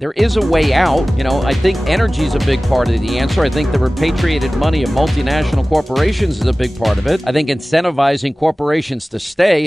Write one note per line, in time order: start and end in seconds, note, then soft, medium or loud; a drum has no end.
0.19 7.35 B2 medium
0.19 7.35 F#3 medium
0.19 0.28 B3 loud
0.19 kick loud
0.19 closed hi-hat loud
0.31 0.34 B3 loud
0.31 closed hi-hat medium
0.41 0.50 B1 loud
0.41 0.45 C#4 medium
0.41 open hi-hat loud
0.53 0.61 F#1 medium
0.53 0.56 F#4 medium
0.53 closed hi-hat medium
0.64 0.67 C#4 medium
0.64 kick loud
0.64 clap loud
0.64 closed hi-hat loud
0.75 0.81 B3 loud
0.75 closed hi-hat medium
0.86 0.94 B1 loud
0.86 0.95 B3 loud
0.86 open hi-hat medium
0.97 1.05 F#1 medium
0.97 1.03 G4 medium
0.97 closed hi-hat medium
1.08 1.17 B3 loud
1.08 kick loud
1.08 closed hi-hat loud
1.19 1.28 B3 medium
1.19 closed hi-hat medium
1.30 1.38 B1 loud
1.30 1.34 C#4 medium
1.30 open hi-hat loud
1.42 1.49 B1 medium
1.42 1.47 B3 loud
1.42 closed hi-hat medium
1.52 1.58 B3 medium
1.52 kick loud
1.52 clap loud
1.52 closed hi-hat loud
1.64 1.70 B3 loud
1.64 closed hi-hat medium
1.75 1.83 B1 loud
1.75 1.84 A3 medium
1.75 open hi-hat medium
1.86 1.94 B1 medium
1.86 1.92 G4 medium
1.86 closed hi-hat medium
1.97 2.06 B3 loud
1.97 kick loud
1.97 closed hi-hat loud
2.08 2.12 B3 loud
2.08 closed hi-hat medium
2.19 2.27 B1 medium
2.19 2.23 C#4 medium
2.19 open hi-hat loud
2.31 2.38 F#1 medium
2.31 2.34 F#4 medium
2.31 closed hi-hat medium
2.41 2.45 C#4 medium
2.41 kick loud
2.41 clap loud
2.41 closed hi-hat loud
2.53 2.58 B3 loud
2.53 closed hi-hat medium
2.63 2.72 B1 medium
2.63 2.72 B3 loud
2.63 kick medium
2.63 open hi-hat loud
2.75 2.83 F#1 medium
2.75 2.81 G4 medium
2.75 closed hi-hat medium
2.86 2.95 B3 loud
2.86 kick loud
2.86 closed hi-hat loud
2.97 3.06 B3 medium
2.97 closed hi-hat medium
3.08 3.16 B1 medium
3.08 3.12 C#4 medium
3.08 open hi-hat loud
3.19 3.27 B1 medium
3.19 3.25 B3 loud
3.19 closed hi-hat medium
3.30 3.36 B3 medium
3.30 kick loud
3.30 clap loud
3.30 closed hi-hat loud
3.42 3.47 B3 loud
3.42 closed hi-hat medium
3.52 3.61 B1 loud
3.52 3.61 A3 medium
3.52 open hi-hat loud
3.64 3.72 B1 medium
3.64 3.70 G4 medium
3.64 closed hi-hat medium
3.75 3.84 B3 loud
3.75 kick loud
3.75 closed hi-hat loud
3.86 3.90 B3 loud
3.86 closed hi-hat medium
3.97 4.05 B1 loud
3.97 4.00 C#4 medium
3.97 open hi-hat loud
4.08 4.16 F#1 medium
4.08 4.12 F#4 medium
4.08 closed hi-hat medium
4.19 4.23 C#4 medium
4.19 kick loud
4.19 clap loud
4.19 closed hi-hat loud
4.31 4.36 B3 loud
4.31 closed hi-hat medium
4.41 4.50 B1 medium
4.41 4.50 B3 loud
4.41 open hi-hat loud
4.53 4.60 F#1 medium
4.53 4.58 G4 medium
4.53 closed hi-hat medium
4.64 4.72 B3 loud
4.64 kick loud
4.64 closed hi-hat medium
4.75 4.83 B3 medium
4.75 closed hi-hat medium
4.86 4.94 B1 loud
4.86 4.89 C#4 medium
4.86 open hi-hat loud
4.97 5.05 B1 medium
4.97 5.03 B3 loud
4.97 closed hi-hat medium
5.08 5.14 B3 medium
5.08 kick loud
5.08 clap loud
5.08 closed hi-hat loud
5.19 5.25 B3 loud
5.19 closed hi-hat medium
5.30 5.38 B1 medium
5.30 5.39 A3 medium
5.30 open hi-hat loud
5.42 5.49 B1 medium
5.42 5.47 G4 medium
5.42 closed hi-hat medium
5.52 kick loud
5.52 closed hi-hat medium
5.64 closed hi-hat medium
5.75 open hi-hat loud
5.86 closed hi-hat medium
5.97 kick loud
5.97 clap loud
5.97 closed hi-hat medium
6.09 closed hi-hat medium
6.19 kick medium
6.19 open hi-hat loud
6.31 closed hi-hat medium
6.41 kick loud
6.41 closed hi-hat loud
6.53 closed hi-hat medium
6.64 open hi-hat loud
6.75 closed hi-hat medium
6.86 kick loud
6.86 clap loud
6.86 closed hi-hat loud
6.97 closed hi-hat medium
7.08 open hi-hat loud
7.20 closed hi-hat medium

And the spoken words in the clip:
There is a way out. You know, I think energy is a big part of the answer. I think the repatriated money of multinational corporations is a big part of it. I think incentivizing corporations to stay.